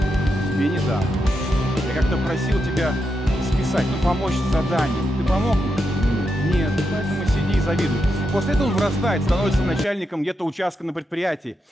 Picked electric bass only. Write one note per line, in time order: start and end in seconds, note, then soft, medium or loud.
0.02 0.25 G1 loud
0.27 0.50 G1 loud
0.52 0.75 G2 loud
0.77 1.00 G1 medium
1.02 1.27 B1 medium
1.27 1.50 C2 medium
1.52 1.75 C2 medium
1.76 2.00 C2 medium
2.02 2.25 C2 loud
2.26 2.49 C2 loud
2.52 2.75 C2 medium
2.76 3.23 C2 medium
3.27 3.50 C2 loud
3.52 3.75 C2 medium
3.77 4.00 C2 loud
4.02 4.25 C2 loud
4.28 4.51 C2 loud
4.53 4.76 C3 loud
4.79 5.01 C2 medium
5.03 5.26 C2 medium
5.28 5.51 G1 medium
5.53 5.76 G1 loud
5.77 6.01 G1 loud
6.04 6.26 G1 loud
6.26 6.50 G1 loud
6.53 6.76 G1 loud
6.77 7.24 G1 loud
7.29 7.51 G1 loud
7.54 7.76 G1 medium
7.78 8.01 G1 medium
8.04 8.26 G1 loud
8.28 8.51 G1 loud
8.54 8.76 G2 medium
8.78 9.01 G1 loud
9.03 9.29 G1 medium
9.29 9.51 C2 medium
9.54 9.77 C2 loud
9.78 9.85 C2 loud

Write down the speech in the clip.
тебе не дам. Я как-то просил тебя списать, ну, помочь с заданием. Ты помог мне? Нет. Поэтому сиди и завидуй. После этого он вырастает, становится начальником где-то участка на предприятии.